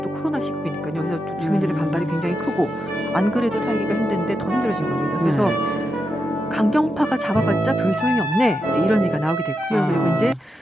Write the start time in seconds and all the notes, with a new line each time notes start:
Already playing: G1 D3 G3 D4 G4
0.31 D3 G3 D4 G4 D5
0.63 D5
0.80 B4
0.95 D3 G3 D4 G4
1.60 D3 G3 D4 G4 D5
1.93 B4
2.07 B4
2.23 F#1 D3 A3 D4 E4 A4
2.86 D3 A3 D4 E4 D5
3.20 B4
3.34 C#5
3.50 D3 A3 D4 E4 A4
4.48 F#4
4.79 D3 A3 D4 E4 F#4
5.44 D3 A3 D4 E4 D5
5.77 D5
5.92 B4
6.08 D3 A3 D4 E4 A4
7.02 D5
7.19 D5
7.34 A1 A2 E3 A3 C#4 E4 E5
7.99 A5
8.32 A5
8.48 F#5
8.62 E1 E3 A3 C#4 E4 E5
9.26 E5
9.58 G5
9.73 F#5
9.88 A1 E3 A3 C#4 E4 E5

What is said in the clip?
또 코로나 시국이니까 여기서 또 주민들의 음. 반발이 굉장히 크고 안 그래도 살기가 힘든데 더 힘들어진 겁니다. 그래서 네. 강경파가 잡아봤자 별 소용이 없네. 이제 이런 얘기가 나오게 됐고요. 아. 그리고 이제